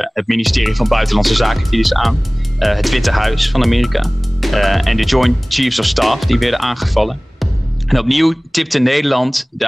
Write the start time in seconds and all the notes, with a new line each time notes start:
0.46 D#1, kick, closed hi-hat
0.66 closed hi-hat, high woodblock
0.86 closed hi-hat
1.06 closed hi-hat
1.26 snare, closed hi-hat
1.36 high woodblock
1.45 snare, closed hi-hat, high woodblock
1.56 kick
1.65 closed hi-hat
1.85 kick, closed hi-hat
2.05 kick, closed hi-hat
2.25 closed hi-hat
2.45 closed hi-hat
2.65 kick, closed hi-hat
2.84 snare, closed hi-hat
3.04 kick, closed hi-hat
3.15 high woodblock
3.24 closed hi-hat
3.44 closed hi-hat
3.64 F1, kick, closed hi-hat
3.84 closed hi-hat, high woodblock
4.04 closed hi-hat
4.24 closed hi-hat
4.44 snare, closed hi-hat
4.54 high woodblock
4.64 snare, closed hi-hat, high woodblock
4.74 kick
4.83 closed hi-hat
5.03 kick, closed hi-hat
5.23 kick, closed hi-hat
5.43 closed hi-hat
5.63 closed hi-hat
5.83 kick, closed hi-hat
6.03 snare, closed hi-hat
6.22 kick, closed hi-hat
6.33 high woodblock
6.42 closed hi-hat
6.62 closed hi-hat
6.82 D#1, kick
7.42 D#1, kick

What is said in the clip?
het ministerie van Buitenlandse Zaken vielen ze aan, het Witte Huis van Amerika en de Joint Chiefs of Staff die werden aangevallen. En opnieuw tipte Nederland, de